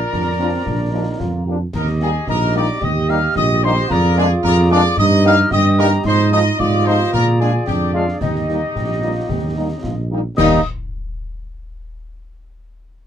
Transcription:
Already playing: F4 A#4 D5 A#5
0.12 F2 D4, concert bass drum, snare
0.39 F3 A#3 C4 D4 F4
0.66 A#1 D4, concert bass drum, snare
0.92 F3 A#3 D4 D#4 F4
1.20 F2 F4, concert bass drum, snare
1.46 F3 A#3 D4 F4 G4
1.73 D#2 G4 A#4 D#5 A#5, concert bass drum, snare, crash
1.87 snare
2.00 G3 A#3 D#4 G4 G#4 G#5, snare
2.27 A#1 D#4 G4 A#4 D#5 A#5, concert bass drum, snare
2.55 G3 A#3 D#4 G4 D5 D6
2.81 D#2 G4 D#5 D#6, concert bass drum
3.08 G3 A#3 D#4 G4 F5 F6, snare
3.35 A#1 G4 D#5 D#6, concert bass drum, snare
3.63 G3 A#3 D#4 G4 C5 C6
3.76 snare
3.89 F2 F4 G#4 A#4 D5 A#5, concert bass drum, snare, crash
4.03 snare
4.16 G#3 A#3 D4 G#4 G#5, snare
4.43 F2 G#4 A#4 D5 A#5, concert bass drum, snare
4.70 G#3 A#3 D4 G#4 D5 D6
4.97 G2 D#4 G4 D#5 D#6, concert bass drum
5.24 G3 A#3 D#4 G4 F5 F6, snare
5.51 G2 G4 D#5 D#6, concert bass drum, snare
5.78 G3 A#3 D#4 G4 A#4 A#5
5.91 snare
6.04 G#2 D#4 F4 C5 D#5 C6, concert bass drum, snare, crash
6.18 snare
6.31 F3 G#3 D#4 F4 D#5 D#6, snare
6.59 G#2 F4 G4 D5 D6, concert bass drum, snare
6.85 F3 G#3 D#4 F4 C5 C6
7.12 A#2 G#4 A#4 D5 A#5, concert bass drum
7.39 G#3 D4 F4 G#4 G#5, snare
7.66 F2 D4 G4 G5, concert bass drum, snare
7.93 G#3 D4 F4 F5
8.08 snare
8.20 D#2 D#4 G4 D#5, concert bass drum, snare, crash
8.35 snare
8.49 G3 A#3 D#4, snare
8.74 A#1 G4, concert bass drum, snare
9.02 G3 A#3 D#4 F4
9.29 D#2 G4, concert bass drum, snare
9.57 G3 A#3 D#4
9.82 A#1 F4, concert bass drum, snare
10.10 G3 A#3 D#4 G4
10.36 D#2 G3 A#3 D#4 G4 D#5 D#6, concert bass drum, snare, crash

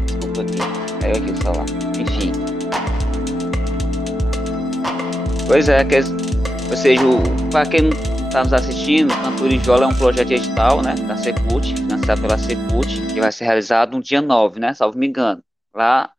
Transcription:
Already playing: F3 A3 C4 E4 A4 E5
0.01 D4
0.08 closed hi-hat
0.22 closed hi-hat
0.35 closed hi-hat
0.48 closed hi-hat
0.52 closed hi-hat
0.57 closed hi-hat
0.61 cross-stick, clap, closed hi-hat
0.75 closed hi-hat
0.88 closed hi-hat
1.01 kick, closed hi-hat
1.14 closed hi-hat
1.28 closed hi-hat
1.37 closed hi-hat
1.41 kick, cross-stick, closed hi-hat
1.45 closed hi-hat
1.54 closed hi-hat
1.68 closed hi-hat
1.81 closed hi-hat
1.94 closed hi-hat
2.07 kick, cross-stick, closed hi-hat
2.21 closed hi-hat
2.34 closed hi-hat
2.47 closed hi-hat
2.61 closed hi-hat
2.74 clap, closed hi-hat
2.87 kick, cross-stick, closed hi-hat
3.00 kick, closed hi-hat
3.14 closed hi-hat
3.27 closed hi-hat
3.40 closed hi-hat
3.53 kick, cross-stick, closed hi-hat
3.67 closed hi-hat
3.80 kick, closed hi-hat
3.93 closed hi-hat
4.07 closed hi-hat
4.20 kick, closed hi-hat
4.33 cross-stick, closed hi-hat
4.38 E4
4.46 closed hi-hat
4.73 closed hi-hat
4.86 clap
4.99 cross-stick, closed hi-hat
5.13 closed hi-hat
5.26 kick, closed hi-hat
5.29 closed hi-hat
5.33 closed hi-hat
5.36 closed hi-hat
5.39 closed hi-hat
5.43 closed hi-hat
5.46 closed hi-hat
5.49 closed hi-hat
5.52 closed hi-hat
5.66 kick, closed hi-hat
5.79 cross-stick, closed hi-hat
5.92 closed hi-hat
6.06 closed hi-hat
6.19 closed hi-hat
6.23 closed hi-hat
6.28 closed hi-hat
6.32 kick, closed hi-hat
6.45 cross-stick, closed hi-hat
6.59 closed hi-hat
6.62 closed hi-hat
6.65 closed hi-hat
6.69 closed hi-hat
6.72 closed hi-hat
6.85 closed hi-hat
6.98 clap, closed hi-hat
7.12 closed hi-hat
7.18 kick
7.25 kick, cross-stick, closed hi-hat
7.38 closed hi-hat
7.52 closed hi-hat
7.65 closed hi-hat
7.78 kick, closed hi-hat
7.91 cross-stick, closed hi-hat
7.95 closed hi-hat
7.98 closed hi-hat
8.02 G3, kick, closed hi-hat
8.05 closed hi-hat
8.08 closed hi-hat
8.11 closed hi-hat
8.15 closed hi-hat
8.18 closed hi-hat
8.31 closed hi-hat
8.45 kick, closed hi-hat
8.58 closed hi-hat
8.71 closed hi-hat
8.84 closed hi-hat
8.98 closed hi-hat
9.11 cross-stick, clap, closed hi-hat
9.24 closed hi-hat
9.38 closed hi-hat
9.51 kick, closed hi-hat
9.54 kick
9.57 kick
9.61 kick
9.64 kick, closed hi-hat
9.67 kick
9.71 kick
9.74 kick, closed hi-hat
9.91 kick, cross-stick, closed hi-hat
9.93 closed hi-hat
9.95 closed hi-hat
9.97 closed hi-hat
9.99 closed hi-hat
10.02 closed hi-hat
10.04 closed hi-hat
10.17 closed hi-hat
10.37 closed hi-hat
10.44 closed hi-hat
10.57 kick, cross-stick
10.70 closed hi-hat
10.83 closed hi-hat
10.97 closed hi-hat
11.23 closed hi-hat
11.37 kick, cross-stick, closed hi-hat
11.50 kick, closed hi-hat
11.63 closed hi-hat
11.76 closed hi-hat
11.90 closed hi-hat
12.03 kick, cross-stick, closed hi-hat
12.16 closed hi-hat
12.29 kick, closed hi-hat
12.43 closed hi-hat
12.50 closed hi-hat
12.69 kick, closed hi-hat
12.83 cross-stick, closed hi-hat
12.96 closed hi-hat
13.09 closed hi-hat
13.23 closed hi-hat

